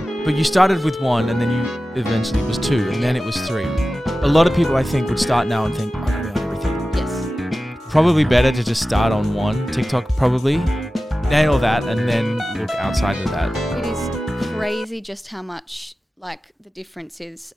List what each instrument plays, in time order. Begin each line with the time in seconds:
Already playing: grand piano A3 C4 D#4 F#4, horn section A4 C5 D#5
0.04 alto saxophone G#4, muted clean electric guitar stroke
0.18 clean electric guitar C4 F#4 A4
0.32 clean electric guitar C4 F#4 A4
0.48 muted clean electric guitar stroke
0.61 muted clean electric guitar stroke
0.66 alto saxophone A4
0.76 muted clean electric guitar stroke
1.05 muted clean electric guitar stroke
1.18 grand piano E2 G#3 B3 C#4 F#4, alto saxophone B4, muted clean electric guitar stroke
1.33 clean electric guitar C#4 F#4 G#4
1.46 clean electric guitar C#4 F#4 G#4
1.62 horn section F#4 G#4 C#5, muted clean electric guitar stroke
1.91 muted clean electric guitar stroke
2.04 grand piano E2 G#3 B3 C#4 E4, clean electric guitar C#4 F#4 G#4, horn section F#4 G#4 C#5
2.19 muted clean electric guitar stroke
2.33 slap bass C#2, grand piano B3 D#4 E4 F#4, kick, crash
2.48 clean electric guitar F#3 B3 E4, closed hi-hat
2.61 clean electric guitar F#3 B3 E4, alto saxophone G#4, closed hi-hat
2.77 slap bass G#2, snare, closed hi-hat
2.89 slap bass C#3, muted clean electric guitar stroke, snare
3.06 muted clean electric guitar stroke
3.20 alto saxophone D#5, open hi-hat
3.34 slap bass F#2, muted clean electric guitar stroke, closed hi-hat
3.47 alto saxophone C#5, muted clean electric guitar stroke, closed hi-hat
3.62 slap bass C#2, clean electric guitar F#3 B3 F#4, closed hi-hat
3.76 slap bass C#3, clean electric guitar F#3 B3 E4, kick, closed hi-hat
3.91 alto saxophone B4, muted clean electric guitar stroke, closed hi-hat
4.05 slap bass F1, grand piano C4 E4 G4 A4, snare
4.20 slap bass A1, muted clean electric guitar stroke, kick
4.33 slap bass G1, clean electric guitar C4 E4 A4, grand piano C4 E4 G4 A4, alto saxophone C5, closed hi-hat
4.49 slap bass F1, muted clean electric guitar stroke, closed hi-hat
4.62 slap bass E1, grand piano B3 D#4 F#4 G#4, alto saxophone B4, muted clean electric guitar stroke, closed hi-hat
4.78 clean electric guitar B3 D#4 G#4, closed hi-hat
4.91 clean electric guitar B3 D#4 G#4, alto saxophone G#4, closed hi-hat
5.06 slap bass B1, muted clean electric guitar stroke, closed hi-hat
5.20 slap bass E2, muted clean electric guitar stroke, snare
5.35 muted clean electric guitar stroke, closed hi-hat
5.49 open hi-hat
5.64 slap bass G#1, muted clean electric guitar stroke, closed hi-hat
5.77 muted clean electric guitar stroke, closed hi-hat
5.93 slap bass E1, clean electric guitar B3 D#4 G#4
6.06 slap bass E2, clean electric guitar B3 D#4 G#4, kick, closed hi-hat
6.21 muted clean electric guitar stroke, closed hi-hat
6.35 slap bass F#1, grand piano C#4 E4 G#4 A#4, snare
6.50 muted clean electric guitar stroke, closed hi-hat
6.62 slap bass A#1, clean electric guitar A#3 E4 G#4, grand piano C#4 E4 G#4 A#4, kick, closed hi-hat
6.78 muted clean electric guitar stroke, closed hi-hat
6.93 slap bass B1, grand piano C#4 D#4 F#4 A4, muted clean electric guitar stroke, kick, closed hi-hat
7.08 clean electric guitar B3 D#4 A4, closed hi-hat
7.21 clean electric guitar B3 D#4 A4, closed hi-hat
7.36 slap bass F#2, muted clean electric guitar stroke, closed hi-hat
7.50 slap bass B2, muted clean electric guitar stroke, snare
7.66 muted clean electric guitar stroke
7.80 open hi-hat
7.94 slap bass D#2, muted clean electric guitar stroke, closed hi-hat
8.08 muted clean electric guitar stroke, closed hi-hat
8.23 slap bass B1, clean electric guitar B3 D#4 B4
8.37 slap bass B2, clean electric guitar B3 D#4 A4, kick, closed hi-hat
8.52 muted clean electric guitar stroke, closed hi-hat
8.67 snare
8.81 slap bass B1, muted clean electric guitar stroke
8.94 slap bass G#1, clean electric guitar C4 F#4 A4, grand piano C4 D#4 F#4 A4, kick, closed hi-hat
9.09 slap bass F#1, muted clean electric guitar stroke, closed hi-hat
9.22 slap bass G#1, muted clean electric guitar stroke, closed hi-hat
9.38 clean electric guitar C4 F#4 A4, closed hi-hat
9.51 clean electric guitar C4 F#4 A4, closed hi-hat
9.66 slap bass D#2, muted clean electric guitar stroke, closed hi-hat
9.79 slap bass G#2, muted clean electric guitar stroke, snare
9.95 muted clean electric guitar stroke, closed hi-hat
10.09 kick, open hi-hat
10.24 slap bass C2, muted clean electric guitar stroke, closed hi-hat
10.37 muted clean electric guitar stroke, closed hi-hat
10.52 slap bass G#1, clean electric guitar C4 F#4 A4, closed hi-hat
10.65 slap bass G#2, clean electric guitar C4 F#4 A4, kick, closed hi-hat
10.81 muted clean electric guitar stroke, closed hi-hat
10.94 grand piano C5 D#5, muted clean electric guitar stroke, snare
11.09 slap bass G#1, grand piano G#5, muted clean electric guitar stroke, kick, closed hi-hat
11.22 slap bass A1, clean electric guitar C4 F#4 A4, grand piano D#5 F#5, kick, open hi-hat
11.38 slap bass C2, grand piano C5 D#5, muted clean electric guitar stroke, snare, closed hi-hat
11.51 slap bass C#2, grand piano D#4 E4 F#4 B4, muted clean electric guitar stroke, kick, closed hi-hat
11.67 clean electric guitar F#3 B3 E4
11.81 clean electric guitar F#3 B3 E4, alto saxophone B4, closed hi-hat
11.96 slap bass G#2, muted clean electric guitar stroke, closed hi-hat
12.10 slap bass C#3, alto saxophone B4, muted clean electric guitar stroke, snare
12.25 muted clean electric guitar stroke, closed hi-hat
12.39 alto saxophone F#5, open hi-hat
12.54 slap bass F#2, muted clean electric guitar stroke, closed hi-hat
12.67 alto saxophone E5, muted clean electric guitar stroke, closed hi-hat
12.83 slap bass C#2, clean electric guitar F#3 B3 F#4, closed hi-hat
12.96 slap bass C#3, clean electric guitar F#3 B3 E4, kick, closed hi-hat
13.06 alto saxophone B4
13.12 horn section G#4 B4 D#5, alto saxophone C5, muted clean electric guitar stroke, closed hi-hat
13.25 slap bass F1, grand piano C4 E4 G4 A4, snare
13.41 slap bass A1, muted clean electric guitar stroke, kick
13.53 slap bass G1, clean electric guitar C4 E4 A4, grand piano C4 E4 G4 A4, horn section A4 C5 E5, alto saxophone D5, closed hi-hat
13.69 slap bass F1, muted clean electric guitar stroke, closed hi-hat
13.82 slap bass E1, grand piano B3 D#4 F#4 G#4, alto saxophone C#5, muted clean electric guitar stroke, closed hi-hat
13.97 clean electric guitar B3 D#4 G#4
14.10 clean electric guitar B3 D#4 G#4, closed hi-hat
14.14 alto saxophone B4
14.25 slap bass B1, muted clean electric guitar stroke, closed hi-hat
14.38 slap bass E2, muted clean electric guitar stroke, snare
14.54 muted clean electric guitar stroke
14.70 open hi-hat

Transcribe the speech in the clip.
but you started with one, and then you eventually was two, and then it was three. A lot of people, I think, would start now and think, I gotta be on everything. yes Probably yeah. better to just start on one TikTok, probably nail that, and then look outside of that. it is crazy just how much like the difference is.